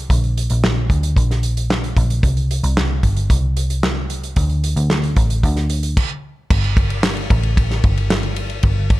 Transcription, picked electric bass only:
0.10 A#1
0.51 A#1
0.90 D2
1.17 A#1
1.97 A#1
2.23 C2
2.63 C2
3.03 G1
3.30 C2
4.37 D2
4.76 D2
5.17 A1
5.44 D2
6.51 G1
7.31 A1
7.84 G1
8.64 G1

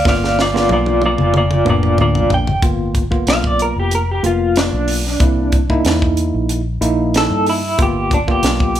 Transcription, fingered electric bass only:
0.06 G1
0.69 B1
1.19 F1
1.67 F1
1.99 D2
2.15 B1
2.30 A#1
2.47 G1
2.63 G1
3.27 B1
3.76 F1
4.24 F1
4.73 B1
5.20 C2
5.85 E2
6.34 A#1
6.81 A#1
7.31 G2
7.79 G1
8.43 B1

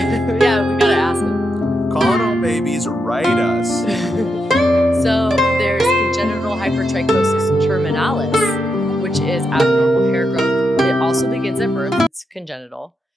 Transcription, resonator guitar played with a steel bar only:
Already playing: G#4
0.41 G#4
0.81 G4
2.01 F4
3.24 F4
4.51 D5
5.31 D5
5.38 C5
5.80 C5
7.09 A4
8.34 G4
9.60 A#4
10.38 A#4
10.79 G4
11.92 F4
12.00 E4

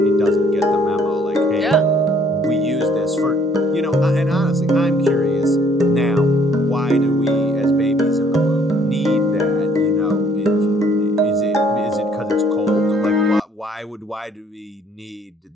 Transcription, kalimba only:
Already playing: G#3 D#4 G4
0.26 G#4 A#4
0.62 A#4 G#5
0.99 A#4
1.35 D#4 C#5
1.71 D#3 D#5
2.07 G3
2.44 D#4
2.81 A#4 C5
3.17 D#4
3.55 G3 A#4
3.93 C#3 C5
4.31 F3
4.69 C#4 C5
5.06 G#4 A#4
5.43 C#4
5.80 F3 G#4
6.17 C#3 G#4
6.53 A#3
6.90 C#4 F4
7.27 C#5
7.64 C#4
7.99 A#3 A#4
8.34 D#3 C5
8.70 G#3
9.05 D#4 C5
9.40 A#4
9.75 D#4
10.10 G3
10.46 G#3 G#4
10.82 D#4
11.18 D#5
11.55 C#5 G#5
11.92 C5
12.30 D#4 A#4
12.67 G#3 C5
13.04 D#4

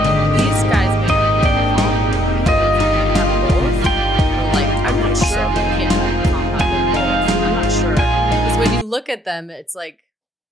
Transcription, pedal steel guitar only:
Already playing: D#5
1.10 D#5
1.45 G5
2.48 D#5
3.86 G5
5.24 G#5
6.61 G#5
6.97 F5
7.99 G#5

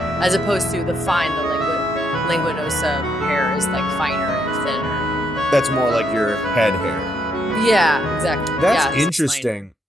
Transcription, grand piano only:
0.00 E1 E2
0.16 G#3 B3 E4
0.34 G#3 B3 E4
0.52 B1
0.70 G#3 B3 E4
0.88 G#3 B3 E4
1.06 C#2
1.24 G#3 C#4 E4
1.42 G#3 C#4 E4
1.60 G#1
1.78 G#3 C#4 E4
1.95 G#3 C#4 E4
2.13 D#1 D#2
2.31 F#3 B3 D#4
2.48 F#3 B3 D#4
2.66 D#2
2.84 F#3 B3 D#4
3.01 F#3 B3 D#4
3.20 F#1 F#2
3.38 F#3 A3 C#4
3.55 F#3 A3 C#4
3.73 C#2
3.91 F#3 A3 C#4
4.09 F#3 A3 C#4
4.28 G#1 G#2
4.45 G#3 B3 D#4
4.64 G#3 B3 D#4
4.82 D#2
5.00 G#3 B3 D#4
5.18 G#3 B3 D#4
5.35 C#2
5.53 G#3 C#4 E4
5.71 G#3 C#4 E4
5.90 G#1
6.07 G#3 C#4 E4
6.25 G#3 C#4 E4
6.43 F#1 F#2
6.60 F#3 A3 C#4
6.78 F#3 A3 C#4
6.96 C#2
7.14 F#3 A3 C#4
7.32 F#3 A3 C#4
7.49 G#1 G#2
7.67 G#3 B3 D#4
7.85 G#3 B3 D#4
8.03 D#2
8.21 G#3 B3 D#4
8.39 G#3 B3 D#4
8.57 C#2
8.75 G#3 C#4 E4
8.93 G#3 C#4 E4

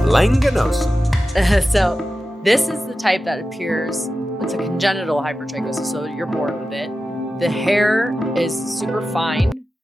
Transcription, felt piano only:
Already playing: D4 F4
0.00 C5
0.61 D4 F4
0.69 C5
1.80 A3 E4
1.85 G4 C5
2.51 A3 E4
2.56 G4 C5
3.69 A3 E4
3.74 G4 C5
4.40 A3 E4
4.45 G4 C5
5.57 A3 E4
5.63 G4 C5
6.28 A3 E4
6.34 G4 C5
7.47 A3 E4
7.52 G4 C5
8.18 A3 E4
8.23 G4 C5
8.80 A3 E4
8.86 G4 B4
9.36 A3 E4
9.41 G4 C5

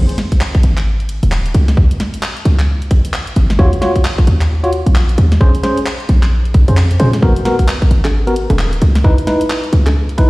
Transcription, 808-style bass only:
0.64 G#1
1.23 D#1
1.55 C#2
1.77 C#2
2.45 C#2
3.36 G#1
3.59 D#2
4.27 D#2
4.86 A#1
5.18 D#2
5.41 A#1
6.09 A#1
6.54 A#1
6.68 F2
7.00 A#2
7.23 G#1
7.91 G#1
8.50 D#1
8.82 C#2
9.05 C#2
9.73 C#2

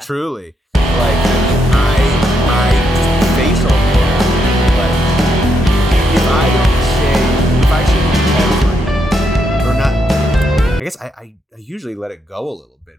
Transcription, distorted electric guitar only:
0.75 E2 B2 E3
1.49 E2 B2
1.74 G2 D3 G3
1.98 E2 B2 E3
2.47 B2 F#3 B3
2.72 E2 B2 E3
3.45 E2 B2
3.69 G2 D3 G3
3.94 E2 B2 E3
4.43 B2 F#3 B3
4.69 E2 B2 E3
5.43 E2 B2
5.66 G2 D3 G3
5.91 E2 B2 E3
6.39 B2 F#3 B3
6.64 E2 B2 E3
7.38 E2 B2
7.62 G2 D3 G3
7.87 E2 B2 E3
8.12 D3 A3 D4
8.36 E2 B2 E3

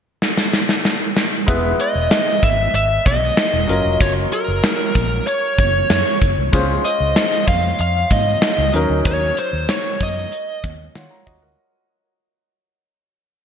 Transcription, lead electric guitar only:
1.81 D#5
2.44 E5
2.75 E5
3.07 D#5
4.01 C#5
4.33 A#4
4.95 A#4
5.27 C#5
6.85 D#5
7.48 F5
7.81 F5
8.12 D#5
9.07 C#5
9.39 C5
9.70 C#5
10.03 D#5

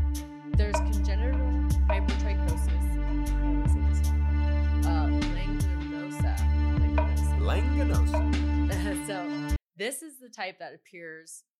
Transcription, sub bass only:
0.54 C2
2.87 G1
3.26 G1
3.66 D2
5.21 D1
6.38 D2
6.77 D2
9.50 C2

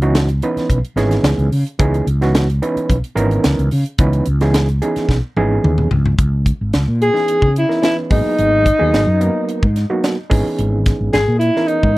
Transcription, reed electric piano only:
0.02 E3 B3 C#4 D#4 F#4
0.43 E3 B3 C#4 D#4 B4
0.97 E3 B3 C#4 D#4 G#4
1.79 E3 B3 C#4 D#4 G#4
2.21 E3 B3 C#4 D#4 F#4
2.62 E3 B3 C#4 D#4 B4
3.16 E3 B3 C#4 D#4 A#4
3.99 E3 B3 C#4 D#4 B4
4.41 E3 B3 C#4 D#4 G#4
4.82 E3 B3 C#4 D#4 G#4
5.37 E3 B3 C#4 D#4 G#4
7.13 E3 B3 C#4 D#4 G#4
7.69 E3 B3 C#4 D#4 A#4
7.82 E3 B3 C#4 D#4 B4
8.10 F#3 A#3 B3 D#4 G#4
8.79 F#3 A#3 B3 D#4 G#4
9.21 F#3 A#3 B3 D#4 A#4
9.90 F#3 A#3 B3 D#4 F#4
10.30 E3 B3 C#4 D#4 G#4
11.56 E3 B3 C#4 D#4 A#4

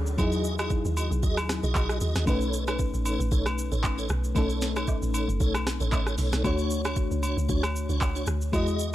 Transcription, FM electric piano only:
Already playing: F#3 C#4 D4 G#4 A4 C#5
0.17 F#3 D#4 E4 G#4
2.26 A3 C#4 D#4 B4
4.35 A3 C#4 D#4 A4
6.44 A3 D4 F#4 C#5
8.52 G#3 E4 F#4 D#5

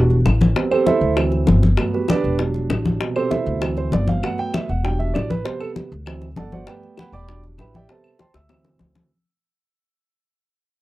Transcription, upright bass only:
Already playing: E1
0.26 A1
1.01 D2
1.48 G1
2.24 E1
2.70 A1
3.46 D2
3.93 G1
4.69 E1
5.16 A1
5.92 D2
6.36 G1
7.12 E1
7.58 A1
8.34 D2
8.80 D2

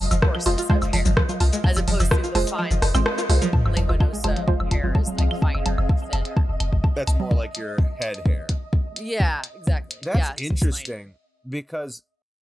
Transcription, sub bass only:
0.11 F1
0.46 F1
0.82 F1
0.93 F1
1.06 G1
1.40 C2
1.76 F1
1.88 F1
2.00 F1
2.35 F1
2.71 F1
2.82 F1
2.94 G#1
3.29 C2
3.65 F1
3.77 F1
3.89 F1
4.24 F1
4.60 F1
4.71 F1
4.83 G1
5.18 C2
5.54 F1
5.66 F1
5.78 F1
6.13 F1
6.49 F1
6.60 F1
6.73 G1
7.07 C2

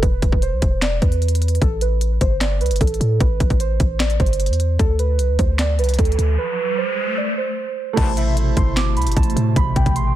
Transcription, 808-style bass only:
0.03 E1
0.22 E1
0.32 E1
0.52 B1
0.62 E1
1.02 E2
1.62 A1
2.21 G1
2.61 C2
2.71 G1
2.81 A1
3.01 A2
3.20 A1
3.40 A1
3.50 A1
3.80 A1
4.20 G1
4.50 E2
4.79 D2
5.19 C2
5.29 D2
5.39 D2
5.79 C2
5.99 D2
6.19 D2
7.97 A1
8.57 G1
8.97 C2
9.07 G1
9.17 A1
9.36 A2
9.56 A1
9.76 A1
9.86 A1

